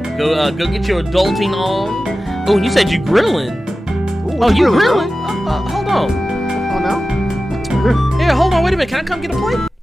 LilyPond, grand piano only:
\new Staff \with { instrumentName = "Grand piano" } { \time 4/4 \key e \minor \tempo 4 = 149 <b b' b''>8 <e e' e''>4 <g g' g''>4 <e e' e''>8 <g g' g''>4 | <e e' e''>4 <g g' g''>4 <e e' e''>8 <g g' g''>4 <a a' a''>8~ | <a a' a''>8 <e e' e''>4 <g g' g''>4 <e e' e''>8 <g g' g''>4 | <e e' e''>4 <g g' g''>4 <e e' e''>8 <g g' g''>4 <b b' b''>8~ |
<b b' b''>8 <e e' e''>4 <g g' g''>4 <e e' e''>8 <g g' g''>4 | <e e' e''>4 <g g' g''>4 <e e' e''>8 <g g' g''>4 <a a' a''>8 | }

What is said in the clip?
Go uh, go get your adulting on. Oh, and you said you grilling. Ooh, Oh, what you grilling, grilling? Uh, uh, hold on. Hold on now. Yeah, hold on. Wait a minute. Can I come get a plate?